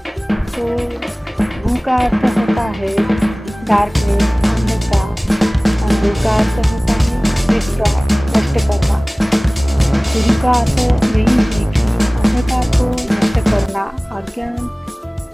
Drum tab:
HH |x-x-xxxxx-x-x-xx|x-xxx-xxxxx---x-|x-x-xxxxx-x-x-xx|x-o-x-x-xx-xx-x-|
SD |--o--------o----|-oooo---ooo---o-|--o-o------oo-o-|oo--o---o--o-o--|
BD |----------------|----------------|o-------o----o--|------o--o------|

HH |x-x-xxxxx-x-x-xx|x-o-x-xxx-x-x-x-|x-x-xxxxx-x-x-xx|
SD |--o-o------oo---|-o--o-----o-oo--|--o-o------oo-o-|
BD |o-------o----o--|o--------o-o----|o-------o----o--|